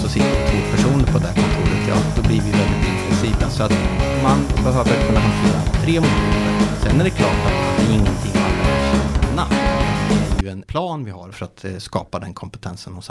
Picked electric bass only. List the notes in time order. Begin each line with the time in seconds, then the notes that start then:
0.05 C#2
0.20 C#3
0.34 C#2
0.48 G#1
0.77 G#1
0.91 G#1
1.07 G#1
1.21 G#1
1.36 G#1
1.51 G#1
1.66 G#1
1.80 G#1
1.95 G#1
2.08 G#1
2.25 G#1
2.38 G#1
2.53 G#2
2.68 G#1
2.83 F#1
3.11 F#1
3.26 F#1
3.41 F#1
3.55 F#1
3.70 F#1
3.84 C2
3.99 C#2
4.13 C#2
4.28 C#2
4.43 C#2
4.57 C#2
4.73 C#2
4.88 C#3
5.01 C#2
5.15 G#1
5.45 G#1
5.60 G#1
5.74 G#1
5.89 G#1
6.04 G#1
6.18 G#1
6.32 G#1
6.47 G#1
6.62 G#1
6.76 G#1
6.90 G#1
7.06 G#1
7.19 G#2
7.34 F1
7.48 F#1
7.77 F#1
7.92 F#1
8.06 F#1
8.21 F#1
8.35 F#1
8.50 F#1
8.65 C#2
8.79 C#2
8.93 C#2
9.09 C#2
9.22 C#2
9.38 C#2
9.52 C#3
9.65 G1
9.81 G#1
10.10 G#1
10.25 G#1